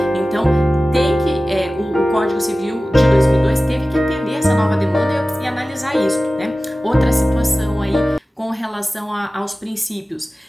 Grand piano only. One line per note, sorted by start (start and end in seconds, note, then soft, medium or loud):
0.00 0.41 G2 medium
0.00 0.44 F4 medium
0.00 0.45 G4 medium
0.00 1.95 A#4 loud
0.00 0.46 C5 medium
0.00 2.96 A5 medium
0.44 0.92 F4 medium
0.44 0.92 G4 medium
0.44 0.92 C5 medium
0.94 1.89 F4 medium
0.94 1.90 G4 medium
0.94 1.90 C5 medium
1.94 2.89 F4 medium
1.94 2.89 G4 medium
1.94 2.90 A#4 medium
2.94 4.40 C3 medium
2.94 3.89 D#4 medium
2.94 3.89 A#4 medium
2.94 3.90 C5 loud
3.94 4.42 D#4 medium
3.94 4.42 A#4 medium
3.94 4.42 D#5 medium
4.44 4.91 D#4 medium
4.44 4.92 A#4 medium
4.44 4.92 D#5 medium
4.93 5.89 D#4 medium
4.93 5.89 A#4 medium
4.93 5.89 D5 medium
5.94 6.89 D#4 medium
5.94 6.89 A#4 medium
5.94 6.90 C5 medium
6.93 8.18 C3 medium
6.93 7.89 D#4 medium
6.93 7.89 A#4 medium
6.93 7.89 C5 medium
7.93 8.18 D#4 medium
7.93 8.18 A#4 medium
7.93 8.18 D5 medium